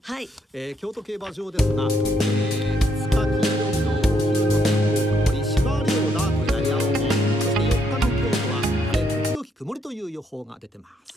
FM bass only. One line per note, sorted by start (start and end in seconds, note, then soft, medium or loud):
1.59 1.71 G#1 loud
2.05 2.16 G#1 medium
2.20 2.43 G#2 medium
2.66 2.89 G#1 medium
3.12 3.35 C2 medium
3.73 3.96 D#2 medium
4.04 4.16 G#1 loud
4.50 4.61 G#1 medium
4.65 4.88 G#2 medium
5.11 5.34 G#1 medium
5.57 5.80 C2 medium
6.19 6.42 D#2 medium
6.49 6.61 G#1 loud
6.95 7.07 G#1 medium
7.10 7.33 G#2 medium
7.56 7.79 G#1 medium
8.02 8.25 C2 medium
8.64 8.87 D#2 medium
8.94 9.05 G#1 loud